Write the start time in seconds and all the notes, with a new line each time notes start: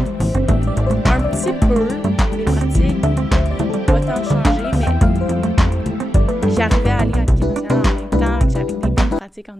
Already playing: E3 G3 E4 C5
0.05 closed hi-hat, high conga
0.20 A1 D4 G4, muted clean electric guitar stroke, open hi-hat, low conga
0.34 G1 C4, closed hi-hat
0.48 A1 G3 A3 B3 C4 D4 E5, kick, closed hi-hat, muted conga, low conga
0.62 closed hi-hat, high conga
0.67 D5
0.76 A1, muted clean electric guitar stroke, closed hi-hat, muted conga
0.86 C5, high conga
0.91 A3, closed hi-hat
1.05 C2 C4 E5, kick, snare, clap, closed hi-hat
1.19 muted clean electric guitar stroke, closed hi-hat
1.24 D5
1.33 closed hi-hat, muted conga, high conga, low conga
1.44 C5
1.48 C4, closed hi-hat
1.62 A2 G4, kick, closed hi-hat
1.76 A3, closed hi-hat
1.81 A4
1.90 muted clean electric guitar stroke, closed hi-hat, muted conga, high conga
2.04 G2 A3, closed hi-hat, high conga
2.18 muted clean electric guitar stroke, kick, snare, clap, closed hi-hat, muted conga
2.32 closed hi-hat, high conga
2.46 D2 F3 C4 E4, open hi-hat, muted conga, low conga
2.61 C4, closed hi-hat
2.74 F3 G3 C4 E4, kick, closed hi-hat, muted conga, low conga
2.89 muted clean electric guitar stroke, closed hi-hat, high conga
3.03 D2 D4 E5, closed hi-hat
3.17 C4, closed hi-hat, high conga
3.31 D2 C5, muted clean electric guitar stroke, kick, snare, clap, closed hi-hat, muted conga
3.46 closed hi-hat
3.51 D5
3.59 F3 G3 A3 C4 E4, closed hi-hat, muted conga, high conga, low conga
3.70 A4, closed hi-hat
3.74 G3
3.88 D3 C4 C5, kick, closed hi-hat, muted conga
4.02 muted clean electric guitar stroke, closed hi-hat
4.08 E5
4.16 closed hi-hat, high conga
4.27 D2 G3 D5, closed hi-hat
4.31 high conga
4.45 D3 A3 F5, kick, snare, clap, closed hi-hat, muted conga
4.58 closed hi-hat, high conga
4.64 E5
4.73 D2, muted clean electric guitar stroke, open hi-hat, muted conga, low conga
4.83 E2 C4 G5
4.87 closed hi-hat
5.01 F2 G3 A3 E4 F5, kick, closed hi-hat, muted conga, low conga
5.15 closed hi-hat, high conga
5.21 C5
5.29 F2, muted clean electric guitar stroke, closed hi-hat
5.43 A3, closed hi-hat, high conga
5.58 F2 C4, kick, snare, clap, closed hi-hat, muted conga
5.72 muted clean electric guitar stroke, closed hi-hat
5.86 closed hi-hat, muted conga, high conga, low conga
6.00 C4, closed hi-hat
6.14 G1 F3 A3 B3 E4 D5, kick, closed hi-hat, muted conga
6.28 A3 B4, closed hi-hat
6.42 G2 A4, muted clean electric guitar stroke, closed hi-hat, muted conga, high conga
6.57 F2 A3, closed hi-hat, high conga
6.70 B4, muted clean electric guitar stroke, kick, snare, clap, closed hi-hat
6.85 G1 D5, closed hi-hat, high conga
6.99 A1 B3, closed hi-hat, muted conga, low conga
7.13 B1 B3, closed hi-hat
7.28 C2, kick, closed hi-hat, muted conga, low conga
7.41 D4 E4 G4 B4, muted clean electric guitar stroke, closed hi-hat, high conga
7.56 D4, closed hi-hat, muted conga
7.70 C3 C4 D4 E4 G4 B4, closed hi-hat, high conga
7.84 muted clean electric guitar stroke, kick, snare, clap, closed hi-hat
7.98 closed hi-hat
8.12 C2 A3 D4 E4 G4 B4, closed hi-hat, muted conga, high conga, low conga
8.26 G3, closed hi-hat
8.41 C3 C4, kick, closed hi-hat, muted conga
8.55 D4 E4 G4 B4, muted clean electric guitar stroke, closed hi-hat
8.69 closed hi-hat, high conga
8.83 C2 A3, closed hi-hat
8.97 B3, kick, snare, clap, closed hi-hat, muted conga
9.11 D4 E4 G4 B4, closed hi-hat, high conga